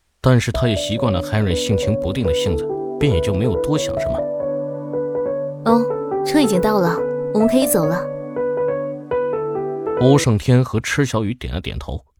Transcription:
0.54 10.24 D3 medium
0.54 3.94 B3 medium
0.54 2.24 D4 medium
0.54 3.94 B4 medium
0.54 0.74 E5 medium
0.76 0.96 D5 medium
0.97 1.48 C#5 medium
1.50 1.70 B4 medium
1.71 1.82 B4 medium
1.83 2.03 C#5 medium
2.25 3.96 E4 medium
2.25 2.45 B4 loud
2.47 2.67 A4 medium
2.69 2.99 G4 medium
3.01 3.11 A4 medium
3.11 3.42 B4 medium
3.44 3.54 A4 medium
3.55 3.74 B4 medium
3.75 3.95 C#5 medium
3.97 10.24 B3 medium
3.97 5.67 D4 medium
3.97 5.67 B4 medium
3.97 4.17 E5 medium
4.18 4.38 D5 medium
4.40 4.90 C#5 medium
4.93 5.13 B4 medium
5.15 5.25 B4 medium
5.26 5.46 C#5 medium
5.69 7.38 C#4 medium
5.69 9.08 B4 medium
5.69 5.89 B4 loud
5.90 6.10 A4 medium
6.11 6.42 G4 medium
6.44 6.54 A4 medium
6.54 6.85 B4 medium
6.86 6.96 A4 medium
6.98 7.38 B4 medium
7.40 9.10 D4 medium
7.40 7.60 E5 medium
7.62 7.81 D5 medium
7.83 8.33 C#5 medium
8.36 8.56 B4 medium
8.57 8.67 B4 medium
8.68 8.88 C#5 medium
9.11 10.24 E4 medium
9.11 9.31 B4 loud
9.11 10.24 B4 medium
9.33 9.53 A4 medium
9.55 9.85 G4 medium
9.86 9.96 A4 medium
9.97 10.24 B4 medium

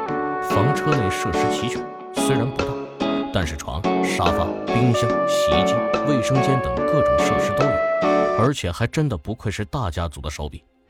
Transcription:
0.06 0.47 D2 loud
0.06 0.34 D3 medium
0.06 2.58 F#4 medium
0.06 kick loud
0.06 low conga medium
0.50 0.89 C#2 medium
0.50 0.76 C#3 medium
0.50 0.70 F#3 medium
0.50 0.70 A3 medium
0.50 0.70 D4 medium
0.50 0.70 F#4 medium
0.50 kick loud
0.50 cross-stick medium
0.50 closed hi-hat medium
0.75 high conga medium
0.92 1.15 D2 medium
0.92 1.07 D3 medium
0.92 kick loud
0.92 cross-stick loud
0.92 high conga soft
1.33 1.73 D2 medium
1.33 1.59 D3 medium
1.33 1.53 F#3 medium
1.33 1.53 A3 medium
1.33 1.54 D4 medium
1.33 1.54 F#4 medium
1.33 kick medium
1.33 open hi-hat medium
1.59 cross-stick medium
1.75 kick loud
1.75 hi-hat pedal medium
1.75 low conga medium
2.00 muted clean electric guitar stroke soft
2.16 2.56 C#2 loud
2.16 2.42 C#3 medium
2.16 2.37 G#3 medium
2.16 2.37 C#4 loud
2.16 2.37 E4 medium
2.16 2.37 G#4 medium
2.16 kick medium
2.16 closed hi-hat medium
2.16 low conga medium
2.59 2.98 C#2 medium
2.59 2.84 C#3 medium
2.59 kick loud
2.59 cross-stick loud
3.00 3.24 E1 loud
3.00 3.16 E2 medium
3.00 3.20 G#3 medium
3.00 3.20 C#4 medium
3.00 3.21 E4 medium
3.00 3.21 G#4 medium
3.00 kick medium
3.00 closed hi-hat medium
3.42 kick loud
3.42 low conga medium
3.84 4.23 F#1 medium
3.84 4.09 F#2 medium
3.84 4.04 F#3 medium
3.84 4.04 A3 medium
3.84 4.04 C#4 medium
3.84 4.04 F#4 medium
3.84 kick loud
3.84 closed hi-hat medium
4.09 high conga medium
4.26 4.65 G#1 loud
4.26 4.51 G#2 medium
4.26 4.43 D5 medium
4.26 kick loud
4.26 cross-stick loud
4.26 high conga medium
4.67 4.87 F#3 medium
4.67 4.88 A3 medium
4.67 4.88 C#4 medium
4.67 4.88 F#4 medium
4.67 4.80 C#5 medium
4.67 kick medium
4.67 open hi-hat medium
4.94 6.32 D5 loud
5.10 5.33 F#1 medium
5.10 5.25 F#2 medium
5.10 kick loud
5.10 hi-hat pedal medium
5.10 low conga medium
5.34 muted clean electric guitar stroke soft
5.51 5.75 F#1 medium
5.51 5.66 F#2 medium
5.51 5.71 F#3 medium
5.51 5.71 A3 medium
5.51 5.71 C#4 medium
5.51 5.71 F#4 medium
5.51 kick medium
5.51 closed hi-hat medium
5.51 low conga medium
5.76 5.93 A1 medium
5.76 5.86 A2 medium
5.93 6.78 A1 medium
5.93 6.18 A2 medium
5.93 kick loud
5.93 cross-stick loud
6.35 6.54 F#3 medium
6.35 6.55 A3 medium
6.35 6.55 C#4 medium
6.35 6.55 F#4 medium
6.35 6.75 C#5 medium
6.35 kick loud
6.35 closed hi-hat medium
6.77 7.16 D2 loud
6.77 7.02 D3 medium
6.77 7.57 D5 loud
6.77 kick loud
6.77 low conga medium
7.18 7.58 C#2 medium
7.18 7.44 C#3 medium
7.18 7.38 F#3 medium
7.18 7.38 A3 medium
7.18 7.38 D4 medium
7.18 7.38 F#4 medium
7.18 kick loud
7.18 closed hi-hat medium
7.42 high conga medium
7.60 7.83 D2 medium
7.60 7.76 D3 medium
7.60 8.05 E5 loud
7.60 kick loud
7.60 cross-stick loud
7.60 high conga medium
8.01 8.41 D2 medium
8.01 8.27 D3 medium
8.01 8.22 F#3 medium
8.01 8.22 A3 medium
8.01 8.22 D4 medium
8.01 8.22 F#4 medium
8.01 8.45 D5 loud
8.01 kick loud
8.01 open hi-hat medium
8.44 low conga medium

